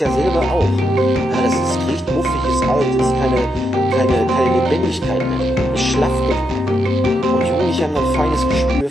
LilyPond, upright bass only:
\new Staff \with { instrumentName = "Upright bass" } { \clef bass \time 4/4 \key c \dorian \tempo 4 = 163 c,4. g,4. f,4~ | f,4. c,4. c,4~ | c,4. g,4. f,4~ | f,4. c,4. c,4~ |
c,4. g,4. f,4~ | f,4. c,4. c,4 | }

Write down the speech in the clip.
ja selber auch. Ja, das ist, riecht muffig, ist alt, ist keine, keine, keine Lebendigkeit mehr drin, ist schlaff geworden. Und Jugendliche haben dann feines Gespür